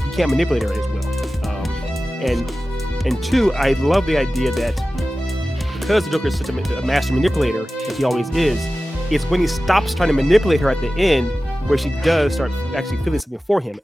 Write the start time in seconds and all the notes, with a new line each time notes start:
Already playing: C3 G3 C4 E4 G4
0.00 C2 B4
0.19 E5
0.29 closed hi-hat
0.61 C2 C5, cross-stick, closed hi-hat
0.68 closed hi-hat
0.75 closed hi-hat
1.02 C5, closed hi-hat
1.13 closed hi-hat
1.18 closed hi-hat
1.23 snare, closed hi-hat
1.29 closed hi-hat
1.34 C2, kick, closed hi-hat
1.42 C2 C3 G3 E4 G4, kick, closed hi-hat
1.61 E3 B3
1.65 E1 E3 G4 B4, kick, closed hi-hat
1.86 E2 E5
1.96 E1, closed hi-hat
2.27 E1 C5, kick, closed hi-hat
2.48 B4, snare, closed hi-hat
2.69 B4
2.80 closed hi-hat
2.90 E1
3.01 B1, kick
3.10 A4, cross-stick, closed hi-hat
3.21 E2
3.32 E1 B4, kick, closed hi-hat
3.53 E5
3.63 closed hi-hat
3.73 E2
3.94 E1 B4, kick, closed hi-hat
4.36 B4, closed hi-hat
4.46 E2, closed hi-hat
4.53 E1, snare, closed hi-hat
4.60 closed hi-hat
4.67 E1, kick, closed hi-hat
4.77 E1 G4, kick, cross-stick, closed hi-hat
4.94 C2 C3 G3 C4 E4 C5, kick, closed hi-hat
5.01 E4
5.19 E5
5.29 closed hi-hat
5.40 G2
5.50 C2
5.61 C2 C5, kick, closed hi-hat
5.82 B4, snare, closed hi-hat
5.92 E2
6.02 B4
6.13 closed hi-hat
6.23 C2
6.34 C2, kick
6.44 A4, cross-stick, closed hi-hat
6.55 G2
6.65 C2 B4, kick, closed hi-hat
6.86 E5
6.96 closed hi-hat
7.27 C2 C5, cross-stick, closed hi-hat
7.34 closed hi-hat
7.41 closed hi-hat
7.69 C5, closed hi-hat
7.80 closed hi-hat
7.85 closed hi-hat
7.90 snare, closed hi-hat
7.95 closed hi-hat
8.01 closed hi-hat
8.09 C3 G3 E4 G4, closed hi-hat
8.27 E3 B3
8.32 E1 E3 E4 G4 B4, downlifter
8.53 E2 E5
8.63 E1
8.94 E1 C5
9.15 B4
9.36 B4
9.57 E1
9.67 B1
9.77 A4
9.88 E2
9.98 E1 B4
10.19 E5
10.40 E2
10.61 E1 B4
11.03 B4
11.13 E2
11.23 E1
11.34 E1
11.44 E1 G4
11.61 C2 C3 G3 C4 E4 C5
11.68 E4
11.86 E5
12.07 G2
12.17 C2
12.27 C2 C5
12.48 B4
12.59 E2
12.69 B4
12.90 C2
13.00 C2
13.11 A4